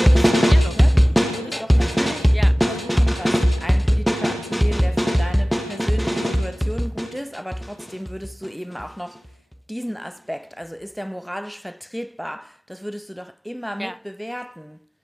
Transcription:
0.06 kick loud
0.06 closed hi-hat medium
0.15 snare soft
0.24 snare loud
0.24 closed hi-hat medium
0.34 snare loud
0.34 closed hi-hat medium
0.43 snare loud
0.43 open hi-hat medium
0.52 kick medium
0.61 closed hi-hat medium
0.71 closed hi-hat soft
0.79 kick loud
0.79 closed hi-hat medium
0.88 closed hi-hat soft
0.97 kick medium
0.97 closed hi-hat medium
1.16 snare loud
1.16 closed hi-hat medium
1.25 closed hi-hat soft
1.33 closed hi-hat medium
1.52 closed hi-hat medium
1.70 kick loud
1.70 closed hi-hat medium
1.80 snare soft
1.88 closed hi-hat medium
1.97 snare medium
2.06 snare soft
2.06 closed hi-hat medium
2.16 closed hi-hat soft
2.25 kick loud
2.25 closed hi-hat medium
2.43 kick loud
2.43 closed hi-hat medium
2.61 snare loud
2.61 closed hi-hat medium
2.78 closed hi-hat medium
2.89 snare soft
2.97 kick loud
2.97 closed hi-hat medium
3.07 snare soft
3.15 closed hi-hat medium
3.25 snare medium
3.33 snare loud
3.33 open hi-hat medium
3.43 kick medium
3.52 closed hi-hat medium
3.60 closed hi-hat soft
3.69 kick loud
3.69 closed hi-hat medium
3.80 closed hi-hat soft
3.88 kick medium
3.88 closed hi-hat medium
4.06 snare loud
4.06 closed hi-hat medium
4.16 closed hi-hat soft
4.24 snare medium
4.24 closed hi-hat medium
4.43 closed hi-hat medium
4.52 snare soft
4.61 kick medium
4.61 closed hi-hat medium
4.71 snare soft
4.79 kick loud
4.79 closed hi-hat medium
4.97 snare medium
4.97 closed hi-hat medium
5.07 snare medium
5.07 closed hi-hat medium
5.15 kick loud
5.15 closed hi-hat medium
5.34 kick medium
5.34 closed hi-hat medium
5.51 snare loud
5.51 closed hi-hat medium
5.70 closed hi-hat medium
5.80 snare soft
5.88 kick loud
5.88 closed hi-hat medium
5.98 snare soft
6.07 snare loud
6.07 closed hi-hat medium
6.16 snare medium
6.16 closed hi-hat medium
6.25 snare loud
6.25 open hi-hat medium
6.34 kick loud
6.42 closed hi-hat medium
6.52 closed hi-hat soft
6.60 kick loud
6.60 closed hi-hat medium
6.70 closed hi-hat soft
6.78 kick medium
6.78 closed hi-hat medium
6.98 snare loud
6.98 closed hi-hat medium
7.07 closed hi-hat soft
7.16 closed hi-hat medium
7.34 closed hi-hat medium
7.52 kick medium
7.52 closed hi-hat medium
7.61 snare soft
7.70 closed hi-hat medium
7.79 snare soft
7.88 snare soft
7.88 closed hi-hat medium
7.97 closed hi-hat soft
8.06 kick loud
8.06 closed hi-hat medium
8.24 kick medium
8.24 closed hi-hat medium
8.42 snare loud
8.42 closed hi-hat medium
8.61 closed hi-hat medium
8.70 snare soft
8.79 kick loud
8.79 closed hi-hat medium
8.89 snare soft
8.98 closed hi-hat medium
9.06 snare medium
9.15 snare loud
9.15 open hi-hat medium
9.24 kick loud
9.33 closed hi-hat medium
9.43 closed hi-hat soft
9.51 kick loud
9.51 closed hi-hat medium
9.61 closed hi-hat soft
9.88 snare loud
9.88 closed hi-hat medium
9.97 closed hi-hat soft
10.06 snare medium
10.06 closed hi-hat medium
10.16 snare medium
10.16 closed hi-hat medium
10.19 snare medium
10.19 closed hi-hat medium
10.25 snare loud
10.25 closed hi-hat medium
10.33 snare medium
10.33 closed hi-hat medium
10.39 snare medium
10.39 closed hi-hat medium
10.42 snare loud
10.42 closed hi-hat medium
10.52 snare loud
10.52 closed hi-hat medium
10.60 kick medium
10.60 closed hi-hat medium
10.79 kick medium
10.79 closed hi-hat medium
10.89 kick medium
10.89 closed hi-hat medium

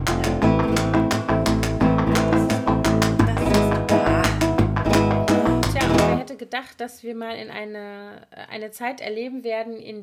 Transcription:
0.07 0.36 F1 medium
0.07 0.24 A3 soft
0.07 0.25 C4 medium
0.07 0.24 F4 medium
0.07 clap loud
0.24 0.42 D3 medium
0.24 0.41 A3 medium
0.24 0.42 C4 medium
0.24 0.42 F4 medium
0.24 clap medium
0.42 0.64 A1 loud
0.42 0.75 E3 medium
0.42 0.76 A3 medium
0.42 0.77 C4 medium
0.42 0.77 E4 medium
0.42 muted nylon-string guitar stroke medium
0.63 0.66 E3 soft
0.63 0.66 A3 soft
0.63 0.67 C4 soft
0.63 0.67 E4 soft
0.67 1.04 A1 medium
0.67 0.70 E3 soft
0.67 0.71 A3 medium
0.67 0.71 C4 medium
0.67 0.71 E4 medium
0.72 0.75 E3 medium
0.72 0.75 A3 medium
0.72 0.76 C4 medium
0.72 0.76 E4 medium
0.76 0.93 E3 medium
0.76 0.93 A3 medium
0.76 0.93 C4 medium
0.76 0.92 E4 medium
0.76 clap medium
0.93 1.10 A3 soft
0.93 1.11 C4 soft
0.93 1.10 E4 soft
1.10 1.19 A2 medium
1.10 1.28 E3 medium
1.10 1.28 A3 medium
1.10 1.28 C4 medium
1.10 1.28 E4 medium
1.10 muted nylon-string guitar stroke medium
1.10 clap medium
1.29 1.44 A1 medium
1.29 1.45 A3 soft
1.29 1.45 C4 soft
1.29 1.45 E4 soft
1.46 1.75 A1 medium
1.46 1.80 A3 soft
1.46 1.80 C4 medium
1.46 1.80 E4 medium
1.46 muted nylon-string guitar stroke medium
1.46 clap medium
1.63 clap medium
1.80 2.02 A1 loud
1.80 2.14 E3 medium
1.80 2.14 A3 medium
1.80 2.15 C4 medium
1.80 2.16 E4 medium
1.80 muted nylon-string guitar stroke medium
2.06 2.42 A1 medium
2.06 2.10 E3 soft
2.06 2.10 A3 soft
2.06 2.11 C4 soft
2.06 2.11 E4 soft
2.11 2.14 E3 medium
2.11 2.15 A3 medium
2.11 2.15 C4 medium
2.11 2.15 E4 medium
2.15 2.32 E3 medium
2.15 2.32 A3 medium
2.15 2.32 C4 medium
2.15 2.31 E4 medium
2.15 clap loud
2.32 2.49 A3 soft
2.32 2.50 C4 soft
2.32 2.49 E4 soft
2.49 2.58 A2 loud
2.49 2.67 E3 medium
2.49 2.67 A3 medium
2.49 2.67 C4 medium
2.49 2.65 E4 medium
2.49 muted nylon-string guitar stroke medium
2.49 clap medium
2.67 2.82 A1 medium
2.67 2.83 A3 soft
2.67 2.84 C4 soft
2.67 2.84 E4 soft
2.84 3.13 A1 loud
2.84 3.20 A3 medium
2.84 3.19 C4 medium
2.84 3.19 E4 medium
2.84 muted nylon-string guitar stroke medium
2.84 clap medium
3.02 clap loud
3.19 3.41 G#1 loud
3.19 muted nylon-string guitar stroke medium
3.36 3.44 B3 soft
3.36 3.45 E4 soft
3.40 3.44 G#3 medium
3.40 3.45 E4 medium
3.45 3.81 G#1 loud
3.45 3.48 G#3 soft
3.45 3.48 B3 soft
3.45 3.49 E4 soft
3.49 3.53 G#3 medium
3.49 3.53 B3 medium
3.49 3.54 E4 medium
3.54 3.88 G#3 medium
3.54 3.88 B3 medium
3.54 3.89 E4 medium
3.54 clap loud
3.89 3.96 G#2 medium
3.89 4.06 G#3 medium
3.89 4.06 B3 medium
3.89 4.05 E4 medium
3.89 clap medium
4.06 4.21 G#1 loud
4.06 4.23 B3 soft
4.06 4.23 E4 soft
4.23 4.53 G#1 medium
4.23 muted nylon-string guitar stroke medium
4.23 clap loud
4.41 4.59 B3 soft
4.41 4.58 E4 soft
4.41 clap medium
4.59 4.80 G#1 loud
4.59 muted nylon-string guitar stroke medium
4.76 4.84 B3 soft
4.76 4.84 E4 soft
4.85 5.21 G#1 medium
4.85 4.88 G#3 soft
4.85 4.89 B3 soft
4.85 4.89 E4 soft
4.89 4.92 G#3 medium
4.89 4.93 B3 medium
4.89 4.94 E4 medium
4.94 5.26 G#3 medium
4.94 5.28 B3 medium
4.94 5.28 E4 medium
4.94 clap medium
5.27 5.36 G#2 loud
5.27 5.45 G#3 medium
5.27 5.45 B3 medium
5.27 5.44 E4 medium
5.27 clap medium
5.45 5.62 B1 medium
5.45 5.62 B3 soft
5.45 5.62 E4 soft
5.63 5.80 G#1 medium
5.63 muted nylon-string guitar stroke medium
5.63 clap loud
5.80 5.97 E1 medium
5.80 5.88 B3 soft
5.80 5.88 E4 medium
5.80 clap medium
5.84 5.88 B2 medium
5.84 5.89 E4 medium
5.88 5.92 B2 medium
5.88 5.92 E3 soft
5.88 5.92 G#3 soft
5.88 5.92 B3 soft
5.88 5.93 E4 soft
5.93 5.96 B2 medium
5.93 5.97 E3 medium
5.93 5.97 G#3 medium
5.93 5.97 B3 medium
5.93 5.97 E4 medium
5.97 6.12 E2 medium
5.97 6.15 E2 medium
5.97 6.12 B2 medium
5.97 6.12 E3 medium
5.97 6.12 G#3 medium
5.97 6.12 B3 medium
5.97 6.12 E4 medium
5.97 clap loud

